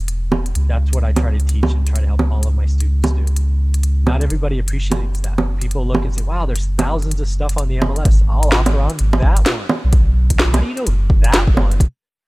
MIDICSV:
0, 0, Header, 1, 3, 480
1, 0, Start_track
1, 0, Tempo, 468750
1, 567, Time_signature, 4, 2, 24, 8
1, 12184, End_track
2, 0, Start_track
2, 0, Title_t, "Sub bass"
2, 0, Program_c, 0, 38
2, 0, Note_on_c, 0, 28, 85
2, 549, Note_off_c, 0, 28, 0
2, 562, Note_on_c, 0, 37, 86
2, 4385, Note_off_c, 0, 37, 0
2, 4403, Note_on_c, 0, 30, 86
2, 8226, Note_off_c, 0, 30, 0
2, 8244, Note_on_c, 0, 32, 104
2, 9092, Note_off_c, 0, 32, 0
2, 9212, Note_on_c, 0, 32, 81
2, 9434, Note_off_c, 0, 32, 0
2, 9446, Note_on_c, 0, 32, 98
2, 9671, Note_off_c, 0, 32, 0
2, 10077, Note_on_c, 0, 35, 87
2, 10877, Note_off_c, 0, 35, 0
2, 11128, Note_on_c, 0, 30, 105
2, 12075, Note_off_c, 0, 30, 0
2, 12085, Note_on_c, 0, 28, 105
2, 12184, Note_off_c, 0, 28, 0
2, 12184, End_track
3, 0, Start_track
3, 0, Title_t, "Drums"
3, 83, Note_on_c, 9, 42, 48
3, 186, Note_off_c, 9, 42, 0
3, 325, Note_on_c, 9, 61, 55
3, 427, Note_off_c, 9, 61, 0
3, 470, Note_on_c, 9, 42, 28
3, 566, Note_off_c, 9, 42, 0
3, 566, Note_on_c, 9, 42, 48
3, 668, Note_off_c, 9, 42, 0
3, 953, Note_on_c, 9, 42, 48
3, 1055, Note_off_c, 9, 42, 0
3, 1192, Note_on_c, 9, 42, 46
3, 1192, Note_on_c, 9, 61, 53
3, 1295, Note_off_c, 9, 42, 0
3, 1295, Note_off_c, 9, 61, 0
3, 1430, Note_on_c, 9, 42, 26
3, 1526, Note_off_c, 9, 42, 0
3, 1526, Note_on_c, 9, 42, 45
3, 1628, Note_off_c, 9, 42, 0
3, 1669, Note_on_c, 9, 61, 55
3, 1771, Note_off_c, 9, 61, 0
3, 1910, Note_on_c, 9, 42, 46
3, 2002, Note_off_c, 9, 42, 0
3, 2002, Note_on_c, 9, 42, 45
3, 2105, Note_off_c, 9, 42, 0
3, 2245, Note_on_c, 9, 61, 55
3, 2348, Note_off_c, 9, 61, 0
3, 2486, Note_on_c, 9, 42, 47
3, 2589, Note_off_c, 9, 42, 0
3, 2872, Note_on_c, 9, 42, 47
3, 2974, Note_off_c, 9, 42, 0
3, 3111, Note_on_c, 9, 42, 45
3, 3111, Note_on_c, 9, 61, 55
3, 3213, Note_off_c, 9, 42, 0
3, 3213, Note_off_c, 9, 61, 0
3, 3352, Note_on_c, 9, 42, 27
3, 3445, Note_off_c, 9, 42, 0
3, 3445, Note_on_c, 9, 42, 47
3, 3547, Note_off_c, 9, 42, 0
3, 3832, Note_on_c, 9, 42, 47
3, 3926, Note_off_c, 9, 42, 0
3, 3926, Note_on_c, 9, 42, 46
3, 4028, Note_off_c, 9, 42, 0
3, 4165, Note_on_c, 9, 61, 60
3, 4267, Note_off_c, 9, 61, 0
3, 4313, Note_on_c, 9, 42, 27
3, 4406, Note_off_c, 9, 42, 0
3, 4406, Note_on_c, 9, 42, 47
3, 4509, Note_off_c, 9, 42, 0
3, 4790, Note_on_c, 9, 42, 48
3, 4893, Note_off_c, 9, 42, 0
3, 5033, Note_on_c, 9, 42, 48
3, 5033, Note_on_c, 9, 61, 58
3, 5136, Note_off_c, 9, 42, 0
3, 5136, Note_off_c, 9, 61, 0
3, 5271, Note_on_c, 9, 42, 27
3, 5366, Note_off_c, 9, 42, 0
3, 5366, Note_on_c, 9, 42, 47
3, 5468, Note_off_c, 9, 42, 0
3, 5511, Note_on_c, 9, 61, 59
3, 5613, Note_off_c, 9, 61, 0
3, 5749, Note_on_c, 9, 42, 48
3, 5848, Note_off_c, 9, 42, 0
3, 5848, Note_on_c, 9, 42, 47
3, 5950, Note_off_c, 9, 42, 0
3, 6088, Note_on_c, 9, 61, 61
3, 6190, Note_off_c, 9, 61, 0
3, 6327, Note_on_c, 9, 42, 50
3, 6430, Note_off_c, 9, 42, 0
3, 6713, Note_on_c, 9, 42, 51
3, 6815, Note_off_c, 9, 42, 0
3, 6952, Note_on_c, 9, 42, 48
3, 6952, Note_on_c, 9, 61, 60
3, 7054, Note_off_c, 9, 42, 0
3, 7054, Note_off_c, 9, 61, 0
3, 7192, Note_on_c, 9, 42, 28
3, 7285, Note_off_c, 9, 42, 0
3, 7285, Note_on_c, 9, 42, 51
3, 7387, Note_off_c, 9, 42, 0
3, 7672, Note_on_c, 9, 42, 52
3, 7765, Note_off_c, 9, 42, 0
3, 7765, Note_on_c, 9, 42, 50
3, 7867, Note_off_c, 9, 42, 0
3, 8004, Note_on_c, 9, 61, 64
3, 8106, Note_off_c, 9, 61, 0
3, 8152, Note_on_c, 9, 42, 30
3, 8246, Note_off_c, 9, 42, 0
3, 8246, Note_on_c, 9, 36, 119
3, 8246, Note_on_c, 9, 42, 58
3, 8348, Note_off_c, 9, 36, 0
3, 8348, Note_off_c, 9, 42, 0
3, 8631, Note_on_c, 9, 42, 60
3, 8724, Note_on_c, 9, 38, 104
3, 8733, Note_off_c, 9, 42, 0
3, 8826, Note_off_c, 9, 38, 0
3, 8869, Note_on_c, 9, 42, 55
3, 8869, Note_on_c, 9, 61, 67
3, 8972, Note_off_c, 9, 42, 0
3, 8972, Note_off_c, 9, 61, 0
3, 9110, Note_on_c, 9, 42, 32
3, 9203, Note_off_c, 9, 42, 0
3, 9203, Note_on_c, 9, 42, 59
3, 9305, Note_off_c, 9, 42, 0
3, 9350, Note_on_c, 9, 61, 68
3, 9446, Note_on_c, 9, 36, 102
3, 9452, Note_off_c, 9, 61, 0
3, 9548, Note_off_c, 9, 36, 0
3, 9590, Note_on_c, 9, 42, 56
3, 9687, Note_off_c, 9, 42, 0
3, 9687, Note_on_c, 9, 38, 101
3, 9687, Note_on_c, 9, 42, 57
3, 9789, Note_off_c, 9, 38, 0
3, 9789, Note_off_c, 9, 42, 0
3, 9926, Note_on_c, 9, 61, 69
3, 10029, Note_off_c, 9, 61, 0
3, 10164, Note_on_c, 9, 42, 57
3, 10165, Note_on_c, 9, 36, 123
3, 10266, Note_off_c, 9, 42, 0
3, 10268, Note_off_c, 9, 36, 0
3, 10549, Note_on_c, 9, 42, 57
3, 10551, Note_on_c, 9, 36, 61
3, 10644, Note_on_c, 9, 38, 112
3, 10651, Note_off_c, 9, 42, 0
3, 10653, Note_off_c, 9, 36, 0
3, 10747, Note_off_c, 9, 38, 0
3, 10792, Note_on_c, 9, 42, 55
3, 10792, Note_on_c, 9, 61, 65
3, 10894, Note_off_c, 9, 42, 0
3, 10894, Note_off_c, 9, 61, 0
3, 11030, Note_on_c, 9, 42, 32
3, 11126, Note_off_c, 9, 42, 0
3, 11126, Note_on_c, 9, 42, 57
3, 11229, Note_off_c, 9, 42, 0
3, 11365, Note_on_c, 9, 36, 109
3, 11467, Note_off_c, 9, 36, 0
3, 11512, Note_on_c, 9, 42, 58
3, 11608, Note_off_c, 9, 42, 0
3, 11608, Note_on_c, 9, 38, 106
3, 11608, Note_on_c, 9, 42, 57
3, 11710, Note_off_c, 9, 38, 0
3, 11710, Note_off_c, 9, 42, 0
3, 11750, Note_on_c, 9, 36, 112
3, 11848, Note_on_c, 9, 61, 67
3, 11852, Note_off_c, 9, 36, 0
3, 11950, Note_off_c, 9, 61, 0
3, 11996, Note_on_c, 9, 42, 33
3, 12085, Note_on_c, 9, 36, 125
3, 12089, Note_off_c, 9, 42, 0
3, 12089, Note_on_c, 9, 42, 56
3, 12184, Note_off_c, 9, 36, 0
3, 12184, Note_off_c, 9, 42, 0
3, 12184, End_track
0, 0, End_of_file